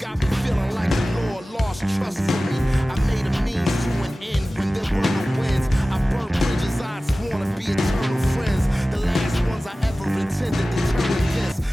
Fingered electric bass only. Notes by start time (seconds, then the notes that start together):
0.23 C2
0.79 F2
0.90 A#1
1.83 G2
2.18 G2
2.51 C3
2.97 C2
3.55 F2
3.67 A#1
4.58 G2
4.91 G2
5.26 C3
5.72 C2
6.30 F2
6.41 A#1
7.33 G2
7.67 G2
8.01 C3
8.47 C2
9.04 F2
9.15 A#1
10.06 G2
10.31 G1
10.52 A#1
10.97 C2
11.19 C2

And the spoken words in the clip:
got me feeling like the Lord lost trust for me. I made a means to an end when there were no wins. I burnt bridges I'd sworn to be eternal friends. The last ones I ever intended to turn against